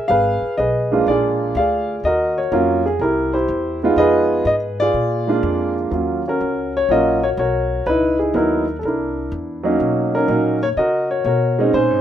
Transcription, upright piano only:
0.08 G#4 B4 F5
0.57 G#4 B4 D#5
0.92 G#3 A#3 D4 F4
1.08 F4 G#4 D5
1.57 G#4 D5 F5
2.05 F#4 A#4 D#5
2.38 C#5
2.52 F#3 A#3 C#4 F4 A#4
2.86 G#4
3.01 E4 G4 A#4
3.34 E4 G4 C5
3.83 G#3 B3 D#4 F4
3.98 G#4 B4 D#5
4.47 D#5
4.80 F4 G#4 D5
5.27 G#3 A#3 D4 F4
5.91 F#3 A#3 C#4 F4
6.28 C#4 F#4 A#4
6.77 C#5
6.90 F#3 A#3 C#4 F4 F#4 A#4 D#5
7.23 C#5
7.39 F#4 A#4 C#5
7.87 D#4 E4 B4
8.19 G#4
8.35 F#3 B3 D#4 E4 A#4
8.79 A4
8.85 D4 E4 A#4
9.63 F#3 A#3 C#4 D#4
10.15 C#4 D#4 A#4
10.28 F#3 A#3 C#4 D#4
10.63 C#5
10.77 F#4 A#4 D#5
11.11 C#5
11.26 F#4 A#4 C#5
11.59 G#3 C4 C#4 D#4
11.74 D#4 G#4 C5

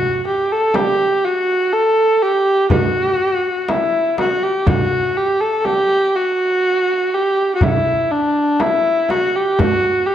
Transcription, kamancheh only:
Already playing: F#4
0.27 G4
0.52 A4
0.75 G4
1.24 F#4
1.73 A4
2.22 G4
2.71 F#4
3.70 E4
4.19 F#4
4.44 G4
4.68 F#4
5.17 G4
5.41 A4
5.64 G4
6.16 F#4
7.14 G4
7.55 F#4
7.63 E4
8.12 D4
8.61 E4
9.10 F#4
9.36 G4
9.59 F#4
10.06 G4

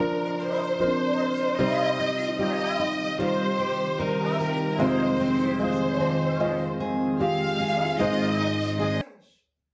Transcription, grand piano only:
Already playing: A#2
0.00 F3 D4 A#4
0.79 F3 C4 A#4
0.87 D4
1.59 C3 G3 D#4 C5
2.39 G3 D#4 F4
3.19 G3 D#4 F4
3.99 G3 D#4 C5
4.79 F2 C3 G#3 F4 D#5
5.59 G#3 F4 D#5
6.39 G#3 F4 D#5
7.19 G#3 F4 G4
7.99 G#2 D#3 G#3 D#4 C5
8.79 G#3 D#4 G#4

